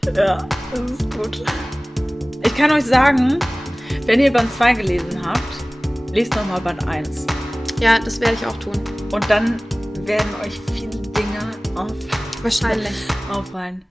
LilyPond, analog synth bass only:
\new Staff \with { instrumentName = "Analog synth bass" } { \clef bass \time 4/4 \key d \minor \tempo 4 = 124 d,8 d,8 a,,8 a,,8 d,8 d,8 d,8 d,8 | d,8 d,8 c,8 c,8 f,8 f,8 f,8 f,8 | d,8 d,8 a,,8 a,,8 d,8 d,8 d,8 d,8 | d,8 d,8 c,8 c,8 fis,8 d,8 d,8 d,8 |
g,,8 g,,8 d,8 d,8 g,,8 g,,8 g,,8 g,,8 | g,,8 g,,8 f,,8 f,,8 bes,,8 bes,,8 bes,,8 bes,,8 | c,8 c,8 g,,8 g,,8 c,8 c,8 c,8 c,8 | }